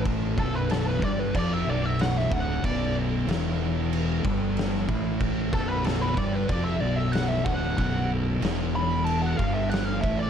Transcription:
<<
  \new Staff \with { instrumentName = "Lead electric guitar" } { \time 4/4 \key b \minor \tempo 4 = 93 r8 a'16 b'16 a'16 b'16 d''16 b'16 d''16 e''16 d''16 e''16 fis''16 e''16 fis''8 | d''8 r2. r8 | r8 a'16 b'16 a'16 b'16 d''16 b'16 d''16 e''16 d''16 e''16 fis''16 e''16 fis''8 | fis''8 r4 b''8 a''16 fis''16 eis''16 e''16 fis''16 eis''16 e''16 d''16 | }
  \new Staff \with { instrumentName = "Distorted electric guitar" } { \clef bass \time 4/4 \key b \minor <a, a>8 <b,, b,>4 <g, g>8 <eis, eis>8 <b,, b,>4 <d, d>8 | <b,, b,>4 <e, e>4. <g, g>4 <a, a>8~ | <a, a>8 <b,, b,>4 <g, g>8 <eis, eis>8 <b,, b,>4 <d, d>8 | <b,, b,>4 <e, e>4. <g, g>4 <a, a>8 | }
  \new Staff \with { instrumentName = "Distorted electric guitar" } { \clef bass \time 4/4 \key b \minor <a, a>8 <b,, b,>4 <g, g>8 <eis, eis>8 <b,, b,>4 <d, d>8 | <b,, b,>4 <e, e>4. <g, g>4 <a, a>8~ | <a, a>8 <b,, b,>4 <g, g>8 <eis, eis>8 <b,, b,>4 <d, d>8 | <b,, b,>4 <e, e>4. <g, g>4 <a, a>8 | }
  \new Staff \with { instrumentName = "Fingered electric bass" } { \clef bass \time 4/4 \key b \minor a,,8 b,,,4 g,,8 eis,,8 b,,,4 d,,8 | b,,,4 e,,4. g,,4 a,,8~ | a,,8 b,,,4 g,,8 eis,,8 b,,,4 d,,8 | b,,,4 e,,4. g,,4 a,,8 | }
  \new DrumStaff \with { instrumentName = "Drums" } \drummode { \time 4/4 <cymc bd>8 bd8 <cymc sn>8 bd8 <cymc bd>4 <cymc sn>16 sn16 bd8 | <cymc bd>4 <cymc sn>4 cymc8 bd8 <cymc sn>16 sn16 bd8 | <cymc bd>8 bd8 <cymc sn>8 bd8 <cymc bd>4 <cymc sn>8 bd8 | <cymc bd>4 <cymc sn>4 cymc8 bd8 <cymc sn>8 bd8 | }
>>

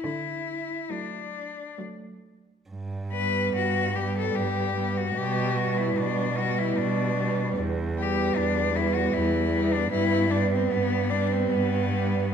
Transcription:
<<
  \new Staff \with { instrumentName = "Cello" } { \time 3/4 \key d \major \tempo 4 = 74 e'4 d'4 r4 | \key g \major r8 b'8 fis'8 g'16 a'16 g'8. fis'16 | g'8 fis'16 e'16 d'8 fis'16 e'16 d'4 | r8 g'8 d'8 e'16 fis'16 e'8. d'16 |
e'8 d'16 c'16 b8 d'16 c'16 b4 | }
  \new Staff \with { instrumentName = "Cello" } { \time 3/4 \key d \major r4 a4 a4 | \key g \major r8 b4 b4 b8 | b8 b4 b4 b8 | r8 b4 b4 b8 |
b8 b4 b4 b8 | }
  \new Staff \with { instrumentName = "Cello" } { \clef bass \time 3/4 \key d \major r4 fis4 fis4 | \key g \major r8 g4 g4 g8 | g8 g4 g4 g8 | r8 g4 g4 g8 |
g8 g4 g4 g8 | }
  \new Staff \with { instrumentName = "Cello" } { \clef bass \time 3/4 \key d \major d4 r2 | \key g \major g,4 g,4 g,4 | b,4 b,4 b,4 | e,4 e,4 e,4 |
g,4 g,4 g,4 | }
>>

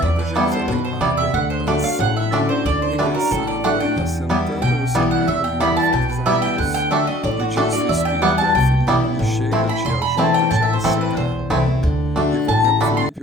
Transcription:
<<
  \new Staff \with { instrumentName = "Mandolin" } { \time 4/4 \key e \minor \tempo 4 = 183 d''8 b'8 a'8 c''8 b'8 c''8 d''8 e''8 | fis''8 c''8 d''8 f''8 fis''8 e''8 d''8 c''8 | d''8 c''8 b'8 ais'8 a'8 d''8 fis''8 g''8~ | g''8 r4. g''4. fis''8 |
e''8 g''8 b''8 a''8 g''8 b'8 e''8 g''8 | fis''8 g''8 e''8 dis''8 d''8 fis'8 a'8 d''8 | e''8 g''8 fis''8 a''8 g''2 | r4. b''8 c'''8 b''8 a''8 g''8 |
\tuplet 3/2 { a''8 e''8 c''8 } a'8 b'8 c''4 r4 | r2 a''8 ais''8 b''8 c'''8 | }
  \new Staff \with { instrumentName = "Five-string banjo" } { \time 4/4 \key e \minor r4 <g b e'>8 r4. <g b e'>8 r8 | r4 <a d'>8 r4. <a d'>8 r8 | r4 <a d'>8 r4. <a d'>8 r8 | r4 <g b e'>8 r4. <g b e'>8 r8 |
r4 <g b e'>8 r4. <g b e'>8 r8 | r4 <a d'>8 r4. <a d'>8 r8 | r4 <g b e'>8 r4. <g b e'>8 r8 | r4 <a c' e'>8 r4. <a c' e'>8 r8 |
r4 <a c' e'>8 r4. <a c' e'>8 r8 | r4 <a d'>8 r4. <a d'>8 r8 | }
  \new Staff \with { instrumentName = "Steel-string acoustic guitar" } { \time 4/4 \key e \minor << { r4 <e g b e'>4 r2 | r4 <d a d' fis'>8 <d' fis'>8 r4 <d a d' fis'>8 <d' fis'>8 | r4 <d a d' fis'>8 <d' fis'>8 r4 <d a d' fis'>8 <d' fis'>8 | r4 <e g b e'>4 r4 <e g b e'>4 |
r4 <e g b e'>4 r4 <e g b e'>4 | r4 <d a d' fis'>8 <d' fis'>8 r4 <d a d' fis'>8 <d' fis'>8 | r4 <e g b e'>4 r4 <e g b e'>8 <b e'>8 | r4 <e a c' e'>8 <c' e'>8 r4 <e a c' e'>4 |
r4 <e a c' e'>4 r4 <e a c' e'>8 <c' e'>8 | r4 <d a d' fis'>4 r4 <d a d' fis'>4 | } \\ { e,2 b,4 c4 | d2 a,2 | d2 a,2 | e,2 b,2 |
e,2 b,2 | d2 a,2 | e,2 b,2 | a,2 e,2 |
a,2 e,2 | d2 a,2 | } >> }
  \new Staff \with { instrumentName = "Upright bass" } { \clef bass \time 4/4 \key e \minor e,2 fis,4 e,4 | d,2 a,,2 | d,2 a,,2 | e,2 b,,2 |
e,2 b,,2 | d,2 a,,2 | e,2 c,4 b,,4 | a,,2 e,,2 |
a,,4 a,,4 b,,4 c,4 | d,2 a,,2 | }
>>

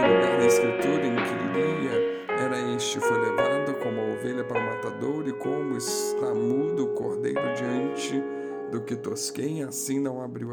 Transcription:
<<
  \new Staff \with { instrumentName = "Grand piano" } { \time 6/8 \key des \mixolydian \tempo 4. = 49 <f bes des'>2~ <f bes des'>8 r8 | aes'4 bes'8 des''4. | ces''2~ ces''8 r8 | des''2. | }
  \new Staff \with { instrumentName = "Steel-string acoustic guitar" } { \time 6/8 \key des \mixolydian << { bes'8 bes'8 f'4 bes'8 bes'8 | r4 ges'4 ces''4 | r4 ges'4 ges'4 | <aes des' f' bes'>2. | } \\ { ges4. des'4. | aes,4. aes4. | aes,4. aes4. | des2. | } >> }
  \new Staff \with { instrumentName = "Cello" } { \clef bass \time 6/8 \key des \mixolydian ges,4 ges,8 ges,4. | r2. | r2. | r2. | }
  \new DrumStaff \with { instrumentName = "Drums" } \drummode { \time 6/8 <bd cymr>8 cymr8 <bd cymr>8 <cymr sn>8 cymr8 cymr8 | r4. r4. | r4. r4. | r4. r4. | }
>>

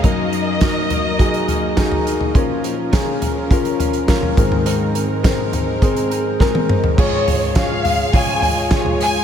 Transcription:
<<
  \new Staff \with { instrumentName = "Violin section" } { \time 4/4 \key des \major \tempo 4 = 104 ees''2.~ ees''8 r8 | r1 | r1 | des''4 f''4 aes''4 r8 aes''8 | }
  \new Staff \with { instrumentName = "Grand piano" } { \time 4/4 \key des \major <ees' ges' bes'>8. r16 <ees' ges' bes'>8. r16 <ees' ges' aes'>8. r16 <ees' ges' aes'>8. r16 | <des' f' bes'>8. r16 <des' f' aes'>8. r16 <des' f' bes'>8. r16 <des' f' bes'>8 <c' aes' bes'>8~ | <c' aes' bes'>8 r8 <c' aes' bes'>8. r16 <c' aes' c''>8. r16 <c' aes' bes'>8. r16 | <f' aes' des''>8. r16 <f' aes' des''>8. r16 <f' aes' des''>8. r16 <f' aes' des''>8. r16 | }
  \new Staff \with { instrumentName = "Grand piano" } { \clef bass \time 4/4 \key des \major <ges, ges>1 | <bes, f>2.~ <bes, f>8 <aes, ees>8~ | <aes, ees>2.~ <aes, ees>8 r8 | <des, aes,>1 | }
  \new Staff \with { instrumentName = "Clean electric guitar" } { \time 4/4 \key des \major <ges bes ees' bes'>8 <bes ees' bes'>8 <ges bes ees' bes'>8 <bes ees' bes'>8 <ges bes ees' bes'>8 <bes ees' bes'>8 <ges bes ees' bes'>8 <bes ees' bes'>8 | <bes, f des' f' bes'>8 <des' f' bes'>8 <bes, f des' f' bes'>8 <des' f' bes'>8 <f des' f' bes'>8 <des' f' bes'>8 <bes, f des' f' bes'>8 <c' ees' bes'>8 | <aes c' ees' bes'>8 <c' ees' bes'>8 <aes c' ees' bes'>8 <c' ees' bes'>8 <aes c' ees' bes'>8 <c' ees' bes'>8 <aes c' ees' bes'>8 <c' ees' bes'>8 | <des f aes f' aes'>8 <aes f' aes'>8 <f aes f' aes'>8 <aes f' aes'>8 <des f aes f' aes'>8 <aes f' aes'>8 <f aes f' aes'>8 <aes f' aes'>8 | }
  \new Staff \with { instrumentName = "String section" } { \time 4/4 \key des \major <ges ees' bes'>1 | <f des' bes'>2.~ <f des' bes'>8 <aes c' bes'>8~ | <aes c' bes'>1 | <aes f' des''>1 | }
  \new DrumStaff \with { instrumentName = "Drums" } \drummode { \time 4/4 <hh bd>8 hh8 <hh bd sn>8 <hh tomfh>8 <hh bd>16 hh16 <hh tomfh>8 <hh bd sn>16 tomfh16 hh16 tomfh16 | <hh bd>8 hh8 <hh bd sn>8 <hh tomfh>8 <hh bd>16 hh16 <hh tomfh>16 hh16 <hh bd sn>16 tomfh16 <hh bd>16 tomfh16 | hh8 hh8 <hh bd sn>8 <hh tomfh>8 <hh bd>16 hh16 hh8 <bd sn>16 tommh16 toml16 tomfh16 | <cymc bd>8 <hho hhp tomfh>8 <hho hhp bd sn>8 <hho hhp tomfh>8 <hho hhp bd>8 <hho hhp tomfh>8 <hho hhp bd sn>16 tomfh16 <hho hhp>8 | }
>>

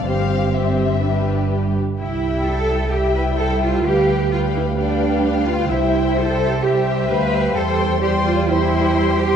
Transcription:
<<
  \new Staff \with { instrumentName = "Violin section" } { \time 4/4 \key c \major \tempo 4 = 129 << { c''4 c''4 b'4. r8 | g''2 g''2 | g''4 g''4 g''2 | g''2 g''2 |
c'''4 c'''4 c'''2 | } \\ { g'4 g'4 g'4. r8 | e''2 e''2 | f''4 f''4 f''2 | e''2 e''4 f''4 |
g''4 g''4 g''2 | } >> }
  \new Staff \with { instrumentName = "Violin section" } { \time 4/4 \key c \major f''4 e''2 r4 | r2 e''4 c''4 | b'2 d''4 f''4 | e''4 c''4 e''2 |
c''4 d''4 c''2 | }
  \new Staff \with { instrumentName = "Cello section" } { \time 4/4 \key c \major g,2.~ g,8 r8 | e'4 a'4 g'8 b'8 a'8 f'8 | g'4 f'8 e'8 d'4. f'8 | e'4 a'4 g'4 b'4 |
a'4 g'8 f'8 e'4. g'8 | }
  \new Staff \with { instrumentName = "Viola section" } { \time 4/4 \key c \major <g c'>4 <g c'>4 <g d'>4. r8 | <g e'>2 <g e'>2 | <g b'>4 <g b'>4 <g b'>2 | <g c''>2 <g c''>2 |
<g c''>4 <g c''>4 <g c''>2 | }
  \new Staff \with { instrumentName = "Double bass section" } { \clef bass \time 4/4 \key c \major g,,2.~ g,,8 r8 | c,1 | d,1 | c,2. d,4 |
e,1 | }
>>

